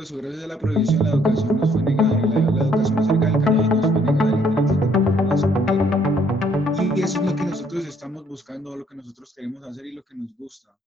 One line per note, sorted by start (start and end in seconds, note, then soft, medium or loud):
0.64 0.70 A2 medium
0.76 0.80 A3 medium
0.88 0.97 E3 medium
1.01 1.07 A2 medium
1.13 1.17 D3 medium
1.25 1.34 A3 medium
1.38 1.44 A2 medium
1.50 1.54 A3 medium
1.62 1.71 E3 medium
1.75 1.81 A2 medium
1.87 1.90 D3 medium
1.99 2.08 A3 medium
2.11 2.17 A2 medium
2.24 2.27 A3 medium
2.36 2.45 E3 medium
2.48 2.54 A2 medium
2.61 2.64 D3 medium
2.73 2.82 A3 medium
2.85 2.91 A2 medium
2.97 3.01 A3 medium
3.10 3.19 E3 medium
3.22 3.28 A2 medium
3.34 3.38 D3 medium
3.46 3.56 A3 loud
3.59 3.65 A2 medium
3.71 3.75 A3 medium
3.83 3.92 E3 medium
3.96 4.02 A2 medium
4.08 4.12 D3 medium
4.20 4.29 A3 medium
4.33 4.39 A2 medium
4.45 4.48 A3 medium
4.57 4.66 D3 medium
4.70 4.76 G2 medium
4.82 4.85 B2 medium
4.94 5.03 G3 loud
5.06 5.12 G2 medium
5.19 5.22 G3 medium
5.31 5.40 D3 medium
5.43 5.49 G2 medium
5.55 5.59 B2 medium
5.68 5.77 G3 loud
5.80 5.86 G2 medium
5.92 5.96 G3 medium
6.05 6.14 D3 medium
6.17 6.23 G2 medium
6.29 6.33 B2 medium
6.42 6.51 G3 loud
6.54 6.60 D3 medium
6.66 6.70 D4 medium
6.78 6.88 A3 medium
6.91 6.97 D3 medium
7.03 7.07 G3 medium
7.15 7.24 D4 loud
7.27 7.34 D3 medium
7.40 7.44 D4 medium
7.52 7.61 A3 medium
7.64 7.71 D3 medium
7.76 7.86 D3 loud
7.89 7.93 D4 medium
8.01 8.05 D4 medium
8.13 8.23 F4 medium
8.26 8.32 A4 medium
8.38 8.44 A3 medium